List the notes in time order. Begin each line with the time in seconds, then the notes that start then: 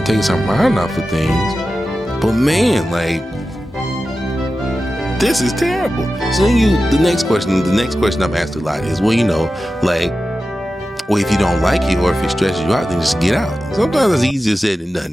Already playing: G1 G2 G3 G4 E5 G5
0.04 G4
0.45 B4
0.85 D5
1.25 B1 B2 G3 F4 B4 G5 B5
1.46 G3 F4
1.55 E4 C5 E5
1.66 G3 F4 A4 D5 F5
1.86 G3 D4 F4 B4 D5
2.06 C2 C3 G3 E4 G4 C5 E5
2.27 G3 E4 F4 D5 F5
2.48 G1 G2 C4 E4 A4 F5 A5
2.69 C4 E4
2.90 C4 E4 G4 E5 G5
3.11 C4 E4
3.32 G1 G2 B3 D4
3.54 B3 D4
3.74 C2 C3 G3 E4 C5 G5 C6
4.06 F4 D5 F5
4.16 C2 C3 G4 E5 G5
4.37 E4 C5 E5
4.57 C2 C3 F4 A4 D5 F5
4.79 G4 E5 G5
4.98 B1 B2 G3 D4 B4
5.39 B1 B2
5.80 B1 B2 D5
6.20 C2 C3 G3 E4 A4 C5 F#5 A5
6.40 B4 G5 B5
6.60 A4 F#5 A5
6.81 G4 E5 G5
7.03 E2 E3 F#4 G4 D5 F#5
7.24 E4 C5 E5
7.46 D2 D3 A3 E4 F#4 C5 E5
7.89 A3 D4 A4 D5
8.23 C3
8.33 D3
8.55 B2
8.75 G1 G2 B3 G4 B4 D5
9.17 D4 G4 D5 G5
9.38 C4 C5
9.58 B3 G4 B4 D5 G5
9.99 B1 B2 A3 G4 A4 D5
10.39 G3 G4 D5 G5
10.80 G4 D5 G5
11.20 C2 C3 C4 G4 A4 C5 E5 G5 A5
11.61 E4 G4 A4 E5 G5 A5
11.81 D4 D5
12.02 C4 G4 A4 C5 E5 G5 A5
12.23 B3 B4
12.44 D2 D3 A3 F#4 A4 D5 F#5 A5
13.08 B3 B4
13.28 D4 D5
13.50 C4 C5
13.70 G1 G2 B3 G4 B4 D5 G5
13.92 C4 G4 C5 D5 G5
14.12 G1 G2 D4 G4 D5 G5